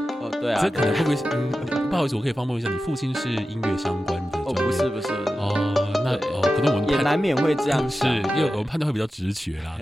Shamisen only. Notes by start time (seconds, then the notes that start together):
0.09 C4
0.33 D4
0.56 D#4
0.82 D4
1.00 D4
1.06 C4
1.31 D4
1.53 D#4
1.68 D4
1.76 C4
3.16 D4
3.37 D#4
3.63 G4
3.85 G#4
4.08 G4
4.33 G#4
4.57 C5
4.79 D5
5.05 C5
5.27 D#5
5.50 C5
5.76 D5
5.95 D#5
6.22 C5
6.43 D5
6.67 D#5
6.89 C5
7.10 G#4
7.37 G4
7.58 G#4
7.79 G4
8.01 G#4
8.24 G4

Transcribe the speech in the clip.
哦，对啊。这可能会不会嗯，不好意思，我可以方便问一下，你父亲是音乐相关的专业？哦，不是不是不是。哦，那哦，可能我们也难免会这样， 是因为我们判断会比较直觉啦。